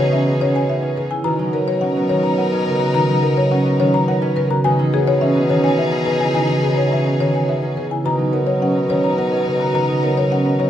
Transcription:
Already playing: B2 C#3 D#3 E3 B3 C#4 D#4 G#4
0.00 C#5
0.12 E3 C#4 E5
0.26 B3 G#4
0.40 D#3 C#4 C#5
0.55 C#5 G#5
0.68 B3 G#4 E5
0.82 C#4 B4
0.96 C#3 G#4 B4
1.11 E4 G#5
1.24 B2 D#3 D#4 A#4 A#5
1.39 F#3 D#4
1.53 B3 A#4 C#5
1.68 A#4 C#5
1.81 F#3 C#4 F#5
1.96 B3 A#4
2.09 D#3 C#4 C#5
2.23 C#5 A#5
2.38 B3 A#4 F#5
2.53 C#4 B4
2.65 C#3 A#4 B4
2.80 F#4 A#5
2.94 D#3 D#4 A#5
3.09 F#3 D#4
3.23 B3 A#4 C#5
3.37 A#4 C#5
3.51 F#3 C#4 F#5
3.65 B3 A#4
3.80 D#3 C#4 C#5
3.94 C#5 A#5
4.08 B3 A#4 F#5
4.22 C#4 B4
4.36 C#3 A#4 B4
4.51 F#4 A#5
4.64 B2 D#3 D#4 G#4 G#5
4.79 E3 D#4
4.93 B3 G#4 C#5
5.07 G#4 C#5
5.21 E3 C#4 E5
5.36 B3 G#4
5.49 D#3 C#4 C#5
5.64 C#5 G#5
5.78 B3 G#4 E5
5.92 C#4 B4
6.06 C#3 G#4 B4
6.20 E4 G#5
6.34 D#3 D#4 G#5
6.49 E3 D#4
6.63 B3 G#4 C#5
6.77 G#4 C#5
6.91 E3 C#4 E5
7.05 B3 G#4
7.20 D#3 C#4 C#5
7.34 C#5 G#5
7.48 B3 G#4 E5
7.62 C#4 B4
7.76 C#3 G#4 B4
7.90 E4 G#5
8.05 B2 D#3 D#4 A#4 A#5
8.18 F#3 D#4
8.33 B3 A#4 C#5
8.47 A#4 C#5
8.60 F#3 C#4 F#5
8.75 B3 A#4
8.89 D#3 C#4 C#5
9.03 C#5 A#5
9.17 B3 A#4 F#5
9.32 C#4 B4
9.46 C#3 A#4 B4
9.60 F#4 A#5
9.74 D#3 D#4 A#5
9.89 F#3 D#4
10.03 B3 A#4 C#5
10.16 A#4 C#5
10.30 F#3 C#4 F#5
10.45 B3 A#4
10.59 D#3 C#4 C#5

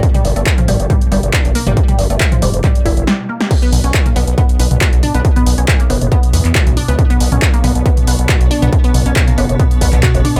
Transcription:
Already playing: B2 B3
0.03 kick, closed hi-hat
0.14 G3, closed hi-hat, mid tom
0.25 G1, open hi-hat
0.36 G1 A3, closed hi-hat
0.46 kick, clap, closed hi-hat
0.58 F3, closed hi-hat, mid tom
0.68 G1 G3, mid tom, open hi-hat
0.80 G1, closed hi-hat
0.90 G3, kick, closed hi-hat, mid tom
1.01 closed hi-hat
1.12 G1 G3, open hi-hat
1.23 G1, closed hi-hat
1.33 D4, kick, clap, closed hi-hat
1.45 G1, closed hi-hat
1.55 A#3, open hi-hat
1.67 G1 G3, closed hi-hat, mid tom
1.77 kick, closed hi-hat
1.88 G3, closed hi-hat, mid tom
1.99 G1, open hi-hat
2.10 G1 A3, closed hi-hat
2.20 kick, clap, closed hi-hat
2.32 F3, closed hi-hat, mid tom
2.42 F1 G3, mid tom, open hi-hat
2.54 F1, closed hi-hat
2.64 G3, kick, clap, closed hi-hat, mid tom
2.75 closed hi-hat
2.85 G1 E4, kick, open hi-hat
2.97 G1, closed hi-hat
3.07 G3, snare
3.29 A#3
3.41 G4, snare
3.51 B2 B3, kick, closed hi-hat, crash
3.62 B3, closed hi-hat
3.72 B1, mid tom, open hi-hat
3.84 B1 C#4, closed hi-hat
3.94 kick, clap, closed hi-hat
4.06 A#3, closed hi-hat, mid tom
4.16 B1 B3, open hi-hat
4.27 B1, closed hi-hat
4.38 B3, kick, closed hi-hat, mid tom
4.49 closed hi-hat
4.59 B1 B3, open hi-hat
4.71 B1, closed hi-hat, mid tom
4.81 F#4, kick, clap, closed hi-hat
4.93 B1, closed hi-hat
5.03 D4, mid tom, open hi-hat
5.14 B1 B3, closed hi-hat
5.25 kick, closed hi-hat
5.36 B3, closed hi-hat, mid tom
5.46 B1, open hi-hat
5.58 B1 C#4, closed hi-hat
5.68 kick, clap, closed hi-hat, mid tom
5.80 A#3, closed hi-hat
5.90 F#1 B3, open hi-hat
6.01 F#1, closed hi-hat, mid tom
6.12 B3, kick, closed hi-hat
6.23 closed hi-hat
6.33 E2 B3, mid tom, open hi-hat
6.45 E2, clap, closed hi-hat
6.55 F#4, kick, clap, closed hi-hat
6.67 C#2, closed hi-hat, mid tom
6.77 D4, open hi-hat
6.88 C#2 B3, closed hi-hat
6.99 kick, closed hi-hat, mid tom
7.10 B3, closed hi-hat
7.20 B1, open hi-hat
7.32 B1 C#4, closed hi-hat, mid tom
7.42 kick, clap, closed hi-hat
7.54 A#3, closed hi-hat
7.64 B1 B3, mid tom, open hi-hat
7.75 B1, closed hi-hat
7.86 B3, kick, closed hi-hat
7.97 closed hi-hat, mid tom
8.07 B1 B3, open hi-hat
8.19 B1, closed hi-hat
8.29 F#4, kick, clap, closed hi-hat, mid tom
8.41 B1, closed hi-hat
8.51 D4, open hi-hat
8.62 B1 B3, closed hi-hat, mid tom
8.73 kick, closed hi-hat
8.84 B3, closed hi-hat
8.94 B1, mid tom, open hi-hat
9.06 B1 C#4, closed hi-hat
9.16 kick, clap, closed hi-hat
9.28 A#3, closed hi-hat, mid tom
9.38 F#1 B3, open hi-hat
9.49 F#1, closed hi-hat
9.60 B3, kick, closed hi-hat, mid tom
9.71 closed hi-hat
9.81 B1 B3, kick, open hi-hat
9.93 B1, clap, closed hi-hat, mid tom
10.03 F#4, kick, clap, closed hi-hat
10.15 F#1, closed hi-hat
10.25 D4, mid tom, open hi-hat
10.36 F#1 B3, closed hi-hat

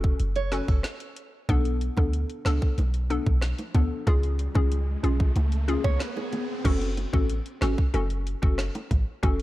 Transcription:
Already playing: F1 C#4 F#4 A4
0.04 kick
0.20 F#1, closed hi-hat
0.36 C#5, closed hi-hat
0.52 C#4 F#4 A4 B4, snare, closed hi-hat
0.68 F#1 A4, kick
0.83 cross-stick, snare, closed hi-hat
1.00 closed hi-hat
1.16 closed hi-hat
1.49 B1 B3 D4 A4, kick, closed hi-hat, riser, high bongo
1.65 closed hi-hat
1.81 closed hi-hat
1.97 D2 B3 D4 A4, kick, high bongo
2.13 closed hi-hat
2.30 closed hi-hat
2.45 C#2 B3 D4 A4, cross-stick, snare, closed hi-hat
2.62 kick
2.78 B1, closed hi-hat, high bongo
2.94 closed hi-hat
3.10 B3 D4 A4, closed hi-hat
3.26 B1, kick
3.41 cross-stick, snare, closed hi-hat
3.58 closed hi-hat, high bongo
3.75 D2 B3 D4 A4, kick, closed hi-hat, low bongo
4.07 C#2 C#4 F4 G#4, kick, closed hi-hat, high bongo
4.23 closed hi-hat
4.39 closed hi-hat
4.55 C#2 C#4 F4 G#4, kick, high bongo
4.72 closed hi-hat
5.03 B1 C#4 F4 G#4, closed hi-hat
5.20 kick
5.36 C#2, closed hi-hat, high bongo
5.52 closed hi-hat
5.68 C#4 F4 G#4, closed hi-hat
5.84 C#2 C#5, kick, cross-stick
6.00 B4, cross-stick, snare, closed hi-hat
6.16 G#4, high bongo
6.33 closed hi-hat, low bongo
6.64 F#1 C#4 F#4 A4, kick, closed hi-hat, crash, high bongo
6.81 closed hi-hat
6.97 closed hi-hat, high bongo
7.13 A1 C#4 F#4 A4, kick
7.29 closed hi-hat
7.46 closed hi-hat
7.61 G#1 C#4 F#4 A4, cross-stick, snare, closed hi-hat, low bongo
7.78 kick
7.94 F#1 C#4 F#4 A4, closed hi-hat, high bongo
8.10 closed hi-hat
8.27 closed hi-hat
8.42 F#1 C#4 F#4 A4, kick
8.58 cross-stick, snare, closed hi-hat
8.75 closed hi-hat, high bongo
8.91 A1, kick, closed hi-hat, low bongo
9.23 F#1 C#4 F#4 A4, kick, closed hi-hat, high bongo
9.40 closed hi-hat

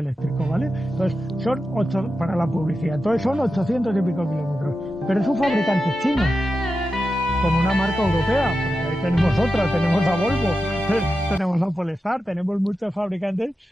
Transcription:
0.18 C2
0.55 G2
0.92 E3
1.30 G3
1.67 C3
2.04 G2
2.40 E3
3.14 G2
3.52 D3
3.88 C4
4.25 D4
4.62 F3
5.01 D3 G5
5.21 E5
5.39 C4 D5
5.43 A4
6.15 C2 C3 G4 E5 G5 B5
6.53 E4
6.70 F4
6.92 G3 B4
7.29 C2 E4
7.67 G3 A4
8.04 G1 E4
8.42 C3
8.78 E4
9.16 G1 G3 G4 F5 D6
9.53 D4 G4
9.90 G3
10.28 G1 D4
10.65 G3
11.02 D2 D4

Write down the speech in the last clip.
eléctrico, ¿vale? Entonces, son ocho, para la publicidad. Entonces son 800 y pico kilómetros. Pero es un fabricante chino con una marca europea, porque ahí tenemos otra, tenemos a Volvo, tenemos a Polestar, tenemos muchos fabricantes